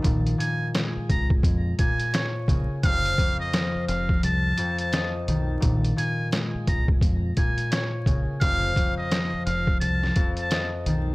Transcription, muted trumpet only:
X:1
M:4/4
L:1/16
Q:"Swing 16ths" 1/4=86
K:Bbm
V:1 name="Muted trumpet"
z2 a2 z2 b z3 a3 z3 | f3 e3 f2 =a3 a2 z3 | z2 a2 z2 b z3 a3 z3 | f3 e3 f2 =a3 a2 z3 |]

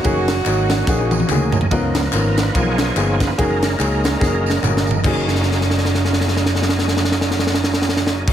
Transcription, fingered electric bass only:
X:1
M:4/4
L:1/8
Q:"Swing" 1/4=144
K:F#
V:1 name="Fingered electric bass" clef=bass
F,,,2 G,,,2 A,,,2 =D,,2 | C,,2 G,,,2 B,,,2 =G,,,2 | F,,,2 C,,2 F,,,2 =G,,,2 | F,,,8- |
F,,,8 |]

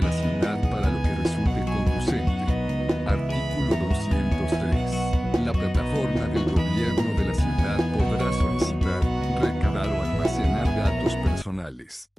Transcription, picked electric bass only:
X:1
M:4/4
L:1/16
Q:1/4=147
K:B
V:1 name="Picked electric bass" clef=bass
E,,3 F,, G,,2 B,,,2 C,,2 D,,2 E,,2 B,,,2- | B,,,3 B,,, D,,2 F,,2 B,,,2 C,,2 D,,2 C,,2- | C,,3 C,, E,,2 G,,2 C,,2 D,,2 E,,2 B,,,2- | B,,,3 B,,, D,,2 F,,2 B,,,2 C,,2 D,,2 D,,2 |
E,,3 F,, G,,2 B,,,2 C,,2 D,,2 E,,2 B,,,2- | B,,,3 B,,, D,,2 F,,2 B,,,2 C,,2 D,,2 C,,2- | C,,3 G,,, B,,,2 C,,2 G,,,2 A,,,2 B,,,2 F,,,2 |]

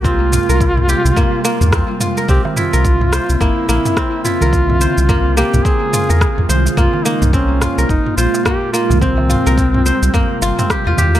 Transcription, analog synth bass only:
X:1
M:4/4
L:1/16
Q:"Swing 16ths" 1/4=107
K:none
V:1 name="Analog synth bass" clef=bass
C,,2 z C,,3 z C,, z3 E,, E,, z3 | C,, z2 C,,3 z C,, G,,, z _B,,, z4 C,,- | C,,2 z C,,3 z C,, z3 E,, z F,, C,, z | C,, z2 C,,3 z C,, G,,, z _B,,, z4 C,,- |
C,,2 z C,,3 z C,, z2 G,,, z2 E,, E,, z |]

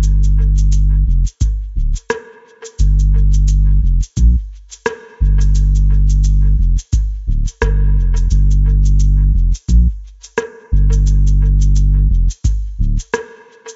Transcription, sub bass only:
X:1
M:4/4
L:1/8
Q:"Swing 16ths" 1/4=87
K:Gm
V:1 name="Sub bass" clef=bass
G,,,3 F,,, z D,,, z2 | G,,,3 F,,, B,,, z2 G,,,- | G,,,3 F,,, z D,,, G,,, F,,, | G,,,3 F,,, B,,, z2 G,,,- |
G,,,3 F,,, z D,,, z2 |]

